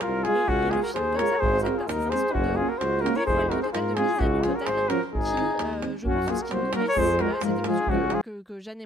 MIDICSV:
0, 0, Header, 1, 7, 480
1, 0, Start_track
1, 0, Tempo, 462250
1, 512, Time_signature, 2, 2, 24, 8
1, 8529, End_track
2, 0, Start_track
2, 0, Title_t, "Cornet"
2, 0, Program_c, 0, 56
2, 12, Note_on_c, 0, 70, 96
2, 244, Note_on_c, 0, 68, 109
2, 259, Note_off_c, 0, 70, 0
2, 501, Note_on_c, 0, 66, 113
2, 516, Note_off_c, 0, 68, 0
2, 731, Note_on_c, 0, 68, 87
2, 747, Note_off_c, 0, 66, 0
2, 848, Note_off_c, 0, 68, 0
2, 854, Note_on_c, 0, 70, 78
2, 969, Note_off_c, 0, 70, 0
2, 974, Note_on_c, 0, 72, 89
2, 1207, Note_on_c, 0, 73, 102
2, 1222, Note_off_c, 0, 72, 0
2, 1456, Note_on_c, 0, 72, 110
2, 1471, Note_off_c, 0, 73, 0
2, 1683, Note_off_c, 0, 72, 0
2, 1689, Note_on_c, 0, 70, 76
2, 1851, Note_on_c, 0, 68, 72
2, 1867, Note_off_c, 0, 70, 0
2, 1943, Note_on_c, 0, 70, 85
2, 1959, Note_off_c, 0, 68, 0
2, 2175, Note_on_c, 0, 72, 92
2, 2191, Note_off_c, 0, 70, 0
2, 2418, Note_on_c, 0, 66, 91
2, 2434, Note_off_c, 0, 72, 0
2, 2660, Note_on_c, 0, 68, 89
2, 2676, Note_off_c, 0, 66, 0
2, 2795, Note_on_c, 0, 70, 74
2, 2810, Note_off_c, 0, 68, 0
2, 2887, Note_on_c, 0, 72, 94
2, 2902, Note_off_c, 0, 70, 0
2, 3128, Note_on_c, 0, 70, 96
2, 3144, Note_off_c, 0, 72, 0
2, 3282, Note_on_c, 0, 73, 94
2, 3298, Note_off_c, 0, 70, 0
2, 3374, Note_off_c, 0, 73, 0
2, 3380, Note_on_c, 0, 72, 98
2, 3630, Note_on_c, 0, 70, 75
2, 3646, Note_off_c, 0, 72, 0
2, 3753, Note_off_c, 0, 70, 0
2, 3759, Note_on_c, 0, 72, 81
2, 3812, Note_off_c, 0, 72, 0
2, 3867, Note_on_c, 0, 70, 82
2, 4102, Note_on_c, 0, 68, 98
2, 4118, Note_off_c, 0, 70, 0
2, 4354, Note_on_c, 0, 66, 84
2, 4370, Note_off_c, 0, 68, 0
2, 4604, Note_on_c, 0, 68, 74
2, 4620, Note_off_c, 0, 66, 0
2, 4731, Note_on_c, 0, 70, 84
2, 4747, Note_off_c, 0, 68, 0
2, 4842, Note_on_c, 0, 72, 97
2, 4857, Note_off_c, 0, 70, 0
2, 5088, Note_on_c, 0, 70, 101
2, 5104, Note_off_c, 0, 72, 0
2, 5220, Note_off_c, 0, 70, 0
2, 5332, Note_on_c, 0, 68, 91
2, 6004, Note_off_c, 0, 68, 0
2, 6279, Note_on_c, 0, 66, 90
2, 6543, Note_on_c, 0, 68, 76
2, 6559, Note_off_c, 0, 66, 0
2, 6668, Note_on_c, 0, 70, 62
2, 6684, Note_off_c, 0, 68, 0
2, 6772, Note_on_c, 0, 72, 87
2, 6788, Note_off_c, 0, 70, 0
2, 7004, Note_off_c, 0, 72, 0
2, 7017, Note_on_c, 0, 70, 96
2, 7132, Note_off_c, 0, 70, 0
2, 7147, Note_on_c, 0, 73, 104
2, 7255, Note_on_c, 0, 72, 104
2, 7270, Note_off_c, 0, 73, 0
2, 7488, Note_on_c, 0, 70, 90
2, 7504, Note_off_c, 0, 72, 0
2, 7614, Note_on_c, 0, 72, 80
2, 7629, Note_off_c, 0, 70, 0
2, 7717, Note_off_c, 0, 72, 0
2, 7728, Note_on_c, 0, 70, 80
2, 7975, Note_on_c, 0, 68, 96
2, 7991, Note_off_c, 0, 70, 0
2, 8198, Note_on_c, 0, 66, 102
2, 8213, Note_off_c, 0, 68, 0
2, 8457, Note_on_c, 0, 68, 82
2, 8472, Note_off_c, 0, 66, 0
2, 8529, Note_off_c, 0, 68, 0
2, 8529, End_track
3, 0, Start_track
3, 0, Title_t, "Flugelhorn"
3, 0, Program_c, 1, 56
3, 26, Note_on_c, 1, 65, 83
3, 270, Note_off_c, 1, 65, 0
3, 270, Note_on_c, 1, 65, 81
3, 503, Note_on_c, 1, 61, 90
3, 519, Note_off_c, 1, 65, 0
3, 742, Note_on_c, 1, 65, 77
3, 757, Note_off_c, 1, 61, 0
3, 863, Note_off_c, 1, 65, 0
3, 869, Note_on_c, 1, 66, 62
3, 972, Note_off_c, 1, 66, 0
3, 978, Note_on_c, 1, 68, 79
3, 1206, Note_on_c, 1, 70, 82
3, 1222, Note_off_c, 1, 68, 0
3, 1437, Note_on_c, 1, 68, 93
3, 1453, Note_off_c, 1, 70, 0
3, 1660, Note_off_c, 1, 68, 0
3, 1666, Note_on_c, 1, 66, 74
3, 1811, Note_on_c, 1, 65, 60
3, 1827, Note_off_c, 1, 66, 0
3, 1940, Note_on_c, 1, 63, 75
3, 1956, Note_off_c, 1, 65, 0
3, 2172, Note_on_c, 1, 68, 69
3, 2187, Note_off_c, 1, 63, 0
3, 2407, Note_on_c, 1, 61, 79
3, 2422, Note_off_c, 1, 68, 0
3, 2652, Note_on_c, 1, 65, 73
3, 2667, Note_off_c, 1, 61, 0
3, 2789, Note_on_c, 1, 66, 48
3, 2804, Note_off_c, 1, 65, 0
3, 2889, Note_off_c, 1, 66, 0
3, 2889, Note_on_c, 1, 66, 84
3, 3143, Note_off_c, 1, 66, 0
3, 3143, Note_on_c, 1, 66, 75
3, 3286, Note_on_c, 1, 70, 66
3, 3302, Note_off_c, 1, 66, 0
3, 3373, Note_off_c, 1, 70, 0
3, 3379, Note_on_c, 1, 68, 86
3, 3615, Note_on_c, 1, 66, 85
3, 3631, Note_off_c, 1, 68, 0
3, 3751, Note_off_c, 1, 66, 0
3, 3757, Note_on_c, 1, 68, 52
3, 3810, Note_off_c, 1, 68, 0
3, 3861, Note_on_c, 1, 65, 77
3, 4110, Note_off_c, 1, 65, 0
3, 4110, Note_on_c, 1, 65, 68
3, 4328, Note_on_c, 1, 61, 74
3, 4344, Note_off_c, 1, 65, 0
3, 4574, Note_on_c, 1, 65, 73
3, 4590, Note_off_c, 1, 61, 0
3, 4706, Note_on_c, 1, 66, 54
3, 4722, Note_off_c, 1, 65, 0
3, 4801, Note_on_c, 1, 68, 78
3, 4816, Note_off_c, 1, 66, 0
3, 5070, Note_on_c, 1, 66, 70
3, 5086, Note_off_c, 1, 68, 0
3, 5211, Note_off_c, 1, 66, 0
3, 5309, Note_on_c, 1, 63, 84
3, 5993, Note_off_c, 1, 63, 0
3, 6277, Note_on_c, 1, 61, 80
3, 6516, Note_on_c, 1, 65, 70
3, 6532, Note_off_c, 1, 61, 0
3, 6639, Note_on_c, 1, 66, 49
3, 6655, Note_off_c, 1, 65, 0
3, 6727, Note_off_c, 1, 66, 0
3, 6727, Note_on_c, 1, 66, 70
3, 6976, Note_off_c, 1, 66, 0
3, 6982, Note_on_c, 1, 66, 72
3, 7098, Note_off_c, 1, 66, 0
3, 7105, Note_on_c, 1, 70, 61
3, 7209, Note_on_c, 1, 68, 82
3, 7225, Note_off_c, 1, 70, 0
3, 7457, Note_on_c, 1, 66, 80
3, 7473, Note_off_c, 1, 68, 0
3, 7590, Note_on_c, 1, 68, 53
3, 7605, Note_off_c, 1, 66, 0
3, 7691, Note_off_c, 1, 68, 0
3, 7697, Note_on_c, 1, 65, 74
3, 7952, Note_off_c, 1, 65, 0
3, 7952, Note_on_c, 1, 65, 75
3, 8192, Note_on_c, 1, 61, 88
3, 8208, Note_off_c, 1, 65, 0
3, 8435, Note_on_c, 1, 65, 82
3, 8451, Note_off_c, 1, 61, 0
3, 8529, Note_off_c, 1, 65, 0
3, 8529, End_track
4, 0, Start_track
4, 0, Title_t, "Euphonium"
4, 0, Program_c, 2, 58
4, 262, Note_on_c, 2, 65, 72
4, 360, Note_off_c, 2, 65, 0
4, 748, Note_on_c, 2, 65, 56
4, 845, Note_off_c, 2, 65, 0
4, 1227, Note_on_c, 2, 65, 66
4, 1326, Note_off_c, 2, 65, 0
4, 1716, Note_on_c, 2, 60, 68
4, 1813, Note_off_c, 2, 60, 0
4, 2214, Note_on_c, 2, 60, 62
4, 2308, Note_off_c, 2, 60, 0
4, 2692, Note_on_c, 2, 61, 55
4, 2787, Note_off_c, 2, 61, 0
4, 3155, Note_on_c, 2, 61, 59
4, 3253, Note_off_c, 2, 61, 0
4, 3644, Note_on_c, 2, 60, 64
4, 3741, Note_off_c, 2, 60, 0
4, 4122, Note_on_c, 2, 60, 63
4, 4219, Note_off_c, 2, 60, 0
4, 4619, Note_on_c, 2, 61, 68
4, 4712, Note_off_c, 2, 61, 0
4, 5080, Note_on_c, 2, 61, 73
4, 5176, Note_off_c, 2, 61, 0
4, 5557, Note_on_c, 2, 60, 57
4, 5654, Note_off_c, 2, 60, 0
4, 6042, Note_on_c, 2, 60, 55
4, 6138, Note_off_c, 2, 60, 0
4, 6277, Note_on_c, 2, 58, 57
4, 6374, Note_off_c, 2, 58, 0
4, 6524, Note_on_c, 2, 58, 66
4, 6618, Note_off_c, 2, 58, 0
4, 6768, Note_on_c, 2, 58, 64
4, 6862, Note_off_c, 2, 58, 0
4, 7006, Note_on_c, 2, 58, 77
4, 7100, Note_off_c, 2, 58, 0
4, 7226, Note_on_c, 2, 56, 64
4, 7324, Note_off_c, 2, 56, 0
4, 7469, Note_on_c, 2, 56, 70
4, 7566, Note_off_c, 2, 56, 0
4, 7710, Note_on_c, 2, 56, 72
4, 7806, Note_off_c, 2, 56, 0
4, 7962, Note_on_c, 2, 56, 81
4, 8056, Note_off_c, 2, 56, 0
4, 8203, Note_on_c, 2, 56, 65
4, 8296, Note_off_c, 2, 56, 0
4, 8432, Note_on_c, 2, 56, 71
4, 8527, Note_off_c, 2, 56, 0
4, 8529, End_track
5, 0, Start_track
5, 0, Title_t, "Euphonium"
5, 0, Program_c, 3, 58
5, 272, Note_on_c, 3, 56, 81
5, 368, Note_off_c, 3, 56, 0
5, 756, Note_on_c, 3, 56, 63
5, 852, Note_off_c, 3, 56, 0
5, 1245, Note_on_c, 3, 56, 74
5, 1340, Note_off_c, 3, 56, 0
5, 1733, Note_on_c, 3, 56, 57
5, 1827, Note_off_c, 3, 56, 0
5, 2230, Note_on_c, 3, 56, 61
5, 2321, Note_off_c, 3, 56, 0
5, 2708, Note_on_c, 3, 58, 55
5, 2799, Note_off_c, 3, 58, 0
5, 3175, Note_on_c, 3, 58, 74
5, 3270, Note_off_c, 3, 58, 0
5, 3659, Note_on_c, 3, 56, 60
5, 3753, Note_off_c, 3, 56, 0
5, 4140, Note_on_c, 3, 56, 73
5, 4233, Note_off_c, 3, 56, 0
5, 4609, Note_on_c, 3, 53, 59
5, 4704, Note_off_c, 3, 53, 0
5, 5091, Note_on_c, 3, 53, 72
5, 5185, Note_off_c, 3, 53, 0
5, 5568, Note_on_c, 3, 51, 58
5, 5663, Note_off_c, 3, 51, 0
5, 6051, Note_on_c, 3, 51, 58
5, 6145, Note_off_c, 3, 51, 0
5, 6280, Note_on_c, 3, 54, 50
5, 6376, Note_off_c, 3, 54, 0
5, 6526, Note_on_c, 3, 54, 52
5, 6620, Note_off_c, 3, 54, 0
5, 6763, Note_on_c, 3, 54, 64
5, 6858, Note_off_c, 3, 54, 0
5, 7009, Note_on_c, 3, 54, 69
5, 7102, Note_off_c, 3, 54, 0
5, 7241, Note_on_c, 3, 53, 80
5, 7336, Note_off_c, 3, 53, 0
5, 7482, Note_on_c, 3, 53, 58
5, 7576, Note_off_c, 3, 53, 0
5, 7745, Note_on_c, 3, 53, 70
5, 7834, Note_off_c, 3, 53, 0
5, 7972, Note_on_c, 3, 53, 69
5, 8064, Note_off_c, 3, 53, 0
5, 8204, Note_on_c, 3, 53, 74
5, 8297, Note_off_c, 3, 53, 0
5, 8433, Note_on_c, 3, 53, 59
5, 8528, Note_off_c, 3, 53, 0
5, 8529, End_track
6, 0, Start_track
6, 0, Title_t, "Tuba"
6, 0, Program_c, 4, 58
6, 26, Note_on_c, 4, 36, 86
6, 293, Note_off_c, 4, 36, 0
6, 500, Note_on_c, 4, 37, 108
6, 769, Note_off_c, 4, 37, 0
6, 986, Note_on_c, 4, 39, 77
6, 1254, Note_off_c, 4, 39, 0
6, 1472, Note_on_c, 4, 32, 114
6, 1739, Note_off_c, 4, 32, 0
6, 1955, Note_on_c, 4, 39, 83
6, 2222, Note_off_c, 4, 39, 0
6, 2432, Note_on_c, 4, 30, 105
6, 2700, Note_off_c, 4, 30, 0
6, 2920, Note_on_c, 4, 37, 90
6, 3186, Note_off_c, 4, 37, 0
6, 3403, Note_on_c, 4, 29, 99
6, 3668, Note_off_c, 4, 29, 0
6, 3888, Note_on_c, 4, 44, 76
6, 4152, Note_off_c, 4, 44, 0
6, 4365, Note_on_c, 4, 37, 111
6, 4629, Note_off_c, 4, 37, 0
6, 4839, Note_on_c, 4, 32, 77
6, 5104, Note_off_c, 4, 32, 0
6, 5320, Note_on_c, 4, 32, 93
6, 5584, Note_off_c, 4, 32, 0
6, 5796, Note_on_c, 4, 39, 80
6, 6061, Note_off_c, 4, 39, 0
6, 6274, Note_on_c, 4, 42, 89
6, 6539, Note_off_c, 4, 42, 0
6, 6753, Note_on_c, 4, 36, 76
6, 7018, Note_off_c, 4, 36, 0
6, 7230, Note_on_c, 4, 41, 107
6, 7495, Note_off_c, 4, 41, 0
6, 7702, Note_on_c, 4, 44, 71
6, 7968, Note_off_c, 4, 44, 0
6, 8178, Note_on_c, 4, 37, 89
6, 8444, Note_off_c, 4, 37, 0
6, 8529, End_track
7, 0, Start_track
7, 0, Title_t, "Davul"
7, 8, Note_on_c, 9, 37, 75
7, 112, Note_off_c, 9, 37, 0
7, 257, Note_on_c, 9, 37, 61
7, 361, Note_off_c, 9, 37, 0
7, 394, Note_on_c, 9, 37, 25
7, 498, Note_off_c, 9, 37, 0
7, 500, Note_on_c, 9, 43, 76
7, 603, Note_off_c, 9, 43, 0
7, 756, Note_on_c, 9, 37, 59
7, 860, Note_off_c, 9, 37, 0
7, 996, Note_on_c, 9, 37, 74
7, 1100, Note_off_c, 9, 37, 0
7, 1237, Note_on_c, 9, 37, 78
7, 1341, Note_off_c, 9, 37, 0
7, 1376, Note_on_c, 9, 37, 27
7, 1480, Note_off_c, 9, 37, 0
7, 1482, Note_on_c, 9, 43, 94
7, 1586, Note_off_c, 9, 43, 0
7, 1618, Note_on_c, 9, 37, 27
7, 1721, Note_off_c, 9, 37, 0
7, 1727, Note_on_c, 9, 37, 58
7, 1831, Note_off_c, 9, 37, 0
7, 1966, Note_on_c, 9, 37, 75
7, 2070, Note_off_c, 9, 37, 0
7, 2100, Note_on_c, 9, 37, 27
7, 2202, Note_off_c, 9, 37, 0
7, 2202, Note_on_c, 9, 37, 62
7, 2305, Note_off_c, 9, 37, 0
7, 2440, Note_on_c, 9, 43, 79
7, 2544, Note_off_c, 9, 43, 0
7, 2920, Note_on_c, 9, 37, 68
7, 3023, Note_off_c, 9, 37, 0
7, 3179, Note_on_c, 9, 37, 67
7, 3282, Note_off_c, 9, 37, 0
7, 3299, Note_on_c, 9, 37, 27
7, 3400, Note_on_c, 9, 43, 80
7, 3403, Note_off_c, 9, 37, 0
7, 3504, Note_off_c, 9, 43, 0
7, 3650, Note_on_c, 9, 37, 58
7, 3754, Note_off_c, 9, 37, 0
7, 3890, Note_on_c, 9, 37, 73
7, 3993, Note_off_c, 9, 37, 0
7, 4119, Note_on_c, 9, 37, 73
7, 4223, Note_off_c, 9, 37, 0
7, 4266, Note_on_c, 9, 37, 33
7, 4365, Note_on_c, 9, 43, 96
7, 4370, Note_off_c, 9, 37, 0
7, 4469, Note_off_c, 9, 43, 0
7, 4605, Note_on_c, 9, 37, 64
7, 4709, Note_off_c, 9, 37, 0
7, 4845, Note_on_c, 9, 37, 79
7, 4948, Note_off_c, 9, 37, 0
7, 5086, Note_on_c, 9, 37, 74
7, 5190, Note_off_c, 9, 37, 0
7, 5228, Note_on_c, 9, 37, 25
7, 5331, Note_off_c, 9, 37, 0
7, 5348, Note_on_c, 9, 43, 78
7, 5452, Note_off_c, 9, 43, 0
7, 5478, Note_on_c, 9, 37, 22
7, 5579, Note_off_c, 9, 37, 0
7, 5579, Note_on_c, 9, 37, 57
7, 5683, Note_off_c, 9, 37, 0
7, 5716, Note_on_c, 9, 37, 27
7, 5807, Note_off_c, 9, 37, 0
7, 5807, Note_on_c, 9, 37, 74
7, 5911, Note_off_c, 9, 37, 0
7, 5950, Note_on_c, 9, 37, 26
7, 6048, Note_off_c, 9, 37, 0
7, 6048, Note_on_c, 9, 37, 65
7, 6152, Note_off_c, 9, 37, 0
7, 6286, Note_on_c, 9, 43, 76
7, 6390, Note_off_c, 9, 43, 0
7, 6520, Note_on_c, 9, 37, 64
7, 6624, Note_off_c, 9, 37, 0
7, 6761, Note_on_c, 9, 37, 64
7, 6865, Note_off_c, 9, 37, 0
7, 6985, Note_on_c, 9, 37, 80
7, 7089, Note_off_c, 9, 37, 0
7, 7122, Note_on_c, 9, 37, 28
7, 7226, Note_off_c, 9, 37, 0
7, 7233, Note_on_c, 9, 43, 67
7, 7337, Note_off_c, 9, 43, 0
7, 7465, Note_on_c, 9, 37, 60
7, 7569, Note_off_c, 9, 37, 0
7, 7700, Note_on_c, 9, 37, 76
7, 7803, Note_off_c, 9, 37, 0
7, 7936, Note_on_c, 9, 37, 69
7, 8040, Note_off_c, 9, 37, 0
7, 8075, Note_on_c, 9, 37, 27
7, 8171, Note_on_c, 9, 43, 79
7, 8179, Note_off_c, 9, 37, 0
7, 8275, Note_off_c, 9, 43, 0
7, 8413, Note_on_c, 9, 37, 66
7, 8517, Note_off_c, 9, 37, 0
7, 8529, End_track
0, 0, End_of_file